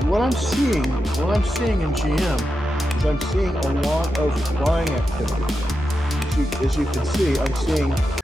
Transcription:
Already playing: wobble bass D2, supersaw synth D3 F3 A3 F4 A4
0.01 kick
0.32 open hi-hat
0.52 detuned saw bass D2, snare
0.73 wobble bass A1, closed hi-hat
0.84 finger snap
1.05 wobble bass D2, snare
1.14 open hi-hat
1.35 wobble bass D2, synth stab A3 F4 D5, supersaw synth D5, kick
1.56 synth stab A3 F4 D5, finger snap, closed hi-hat
1.67 kick
1.76 wobble bass C2
1.97 wobble bass A1, open hi-hat
2.18 snare
2.39 detuned saw bass D2, closed hi-hat
2.80 detuned saw bass D2, open hi-hat
2.91 finger snap
3.01 synth stab A3 F4 D5, kick
3.21 wobble bass D2, synth stab A3 F4 D5, finger snap, closed hi-hat
3.32 kick
3.63 open hi-hat
3.83 wobble bass C2, snare
4.04 closed hi-hat
4.15 synth stab A3 F4 D5, finger snap, closed hi-hat
4.36 snare
4.45 open hi-hat
4.66 wobble bass D2, synth stab A3 F4 D5, supersaw synth A4, kick, ride
4.87 synth stab A3 F4 D5, finger snap, closed hi-hat
4.98 kick
5.07 wobble bass C2, ride
5.28 wobble bass A1, open hi-hat
5.49 snare, ride
5.70 detuned saw bass D2, closed hi-hat
5.90 ride
6.11 detuned saw bass D2, open hi-hat
6.22 finger snap
6.32 synth stab A3 F4 D5, kick, ride
6.52 wobble bass D2, synth stab A3 F4 D5, finger snap, closed hi-hat
6.63 kick
6.73 ride
6.94 open hi-hat
7.14 detuned saw bass D2, snare, ride
7.35 wobble bass A1, closed hi-hat
7.46 finger snap
7.56 ride
7.67 wobble bass D2, snare
7.76 open hi-hat
7.97 wobble bass D2, synth stab A3 F4 D5, supersaw synth C5, kick, ride

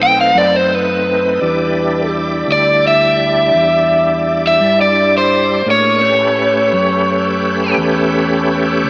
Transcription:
Already playing: fingered electric bass B1, tonewheel organ A3 C4 D#4 B4
0.03 overdriven electric guitar G5
0.21 overdriven electric guitar F5
0.35 fingered electric bass F#2, overdriven electric guitar D5
0.56 overdriven electric guitar C5
0.75 overdriven electric guitar B4
1.41 fingered electric bass E2, tonewheel organ G3 D4 E4 D5
2.48 fingered electric bass D2
2.52 overdriven electric guitar D5
2.87 overdriven electric guitar E5
3.55 fingered electric bass E2
4.47 overdriven electric guitar E5
4.61 fingered electric bass G2
4.81 overdriven electric guitar D5
5.18 overdriven electric guitar C5
5.66 fingered electric bass A2, tonewheel organ A#3 D4 G#4 C#5
5.71 overdriven electric guitar C#5
6.01 tonewheel organ A3 C#4 G4 B4
6.73 fingered electric bass F#2
7.78 fingered electric bass E2
8.84 fingered electric bass C#2

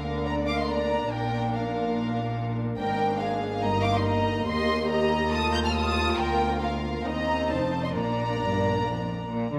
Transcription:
Already playing: double bass section D2, cello section D3, viola section A#3 D4, violin section A#4 F5
0.26 violin section D5 A#5
0.47 violin section F5 D6
0.58 violin section D#5 C6
0.69 violin section D5 A#5
1.10 double bass section A#1, cello section A#2, violin section A#4 G5
1.53 violin section A#4 F5
2.78 double bass section G#1, cello section G#2, viola section A#3 D4, violin section A#4 G5
3.19 violin section G#4 F5
3.62 double bass section G1, cello section G2, viola section D#4, violin section D#5 A#5
3.83 violin section F5 D6
3.95 violin section D#5 C6
4.05 violin section D#5 A#5
4.47 double bass section D#2, cello section D#2, viola section G4, violin section D#5 C6
4.89 violin section D#5 A#5
5.32 viola section A3 F4, violin section A5 D#6
5.53 violin section A#5 G6
5.64 violin section A5 F6
5.75 violin section A5 D#6
6.18 double bass section D2, cello section D2, viola section A#3, violin section A#4 G5
6.62 violin section A#4 F5
7.04 cello section D#2, double bass section D#2, viola section C4 D#4, violin section D#5 A#5
7.49 double bass section F1, cello section F2, violin section C5 A5
7.84 violin section D#5 C6
7.94 double bass section A#1, cello section A#2, viola section A#3 D4, violin section D5 A#5
8.40 cello section G2
8.85 cello section F2
9.29 cello section A#2
9.52 cello section D3

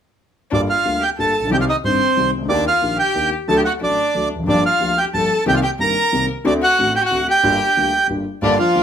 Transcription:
0.51 grand piano G1 G2 D3 G3 A#3 F4, violin D4, bandoneon D5
0.68 violin F4, bandoneon F5
0.85 grand piano D2 D3 G3 A#3 F4
1.01 violin G4, bandoneon G5
1.17 grand piano G1 G2 D3 G3 A#3 F4, violin A4, bandoneon A5
1.39 grand piano A1 A#1
1.47 grand piano B1 D#3
1.51 grand piano C2 C3 G3 C4 G4, violin G4, bandoneon G5
1.60 violin F4, bandoneon F5
1.69 violin D#4, bandoneon D#5
1.84 grand piano G1 G2 D#3 G3 C4 G4, violin C4, bandoneon C5
2.17 grand piano C2 C3 D#3 G3 C4 G4
2.37 grand piano C2 C#2
2.45 grand piano D2 D#2 D#3 A#3
2.49 grand piano D4 G4, violin D4, bandoneon D5
2.66 violin F4, bandoneon F5
2.82 grand piano A#1 A#2 D#3 A#3 D4 G4
2.99 violin G4, bandoneon G5
3.15 grand piano D#2 D#3 A#3 D4 G4
3.48 grand piano D2 D3 F#3 A3 D4 A4, violin A4, bandoneon A5
3.57 violin G4, bandoneon G5
3.65 violin F#4, bandoneon F#5
3.80 grand piano A1 A2 F#3 A3 D4 A4, violin D4, bandoneon D5
4.15 grand piano D2 D3 F#3 A3 D4 A4
4.35 grand piano E2
4.40 grand piano F2 F#2
4.47 grand piano G1 G2 F3 A#3 D4 G4, violin D4, bandoneon D5
4.65 violin F4, bandoneon F5
4.80 grand piano D2 D3 F3 A#3 D4 G4
4.98 violin G4, bandoneon G5
5.13 grand piano G1 G2 F3 A#3 D4 G4, violin A4, bandoneon A5
5.46 grand piano C2 C3 D#3 A#3 C4 G4, violin G4, bandoneon G5
5.54 violin F4, bandoneon F5
5.62 violin G4, bandoneon G5
5.79 grand piano G1 G2 D#3 A#3 C4 G4, violin A#4, bandoneon A#5
6.12 grand piano C2 C3 D#3 A#3 C4 G4
6.44 grand piano D2 D3 A3 C4 F#4, violin D4, bandoneon D5
6.61 violin F#4, bandoneon F#5
6.79 grand piano A1 A2 D3 A3 C4 F#4
6.96 violin G4, bandoneon G5
7.04 violin F#4, bandoneon F#5
7.11 grand piano D2 D3 A3 C4 F#4
7.28 violin G4, bandoneon G5
7.43 grand piano G1 G2 D3 G3 A#3 F4
7.77 grand piano D2 D3 G3 A#3 F4
8.09 grand piano G1 G2 D3 G3 A#3 F4
8.42 grand piano G1 G2 D3 G3 A#3 F4, bandoneon D3 D4, string section A#3 F4 G4, violin D5
8.58 bandoneon F3 F4, violin F5
8.75 grand piano D2 D3 G3 A#3 F4, string section A#3 F4 G4

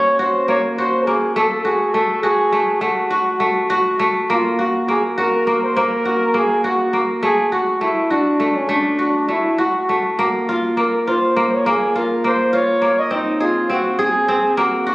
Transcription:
Already playing: kora A#3 C#4 F#4, flugelhorn C#5
0.19 kora F#4, flugelhorn C5
0.48 kora A#3, flugelhorn C#5
0.76 kora F#4, flugelhorn C5
1.05 kora A#3, flugelhorn G#4
1.34 kora A3, flugelhorn A4
1.65 kora F#4, flugelhorn G#4
1.93 kora A3, flugelhorn A4
2.22 kora F#4, flugelhorn G#4
2.52 kora A3
2.81 kora A3, flugelhorn F#4
3.10 kora F#4
3.40 kora A3
3.70 kora F#4
4.00 kora A3
4.30 kora A#3, flugelhorn F4
4.59 kora F#4, flugelhorn F#4
4.88 kora A#3, flugelhorn G#4
5.18 kora F#4, flugelhorn A#4
5.47 kora A#3
5.63 flugelhorn C5
5.77 kora A#3, flugelhorn A#4
6.05 kora F#4
6.34 kora A#3, flugelhorn G#4
6.64 kora F#4, flugelhorn F#4
6.93 kora A#3
7.23 kora A3, flugelhorn G#4
7.52 flugelhorn F#4, kora F#4
7.81 kora A3, flugelhorn E4
8.10 flugelhorn D4, kora F#4
8.40 kora A3
8.55 flugelhorn C#4
8.69 kora A3, flugelhorn D4
8.99 kora F#4
9.29 kora A3, flugelhorn E4
9.58 kora F#4, flugelhorn F#4
9.89 kora A3
10.19 kora A#3, flugelhorn F#4
10.49 kora F4
10.77 kora A#3, flugelhorn A#4
11.07 kora F4, flugelhorn C5
11.36 kora A#3
11.53 flugelhorn C#5
11.66 kora A#3, flugelhorn G#4
11.96 kora F4, flugelhorn A#4
12.24 kora A#3, flugelhorn C5
12.53 kora F4, flugelhorn C#5
12.82 kora A#3
12.99 flugelhorn D#5
13.11 kora C4, flugelhorn D#4
13.40 flugelhorn F4, kora G#4
13.70 kora C4, flugelhorn F#4
13.99 kora G#4, flugelhorn G#4
14.28 kora C4
14.57 kora A#3, flugelhorn F#4
14.87 kora F#4

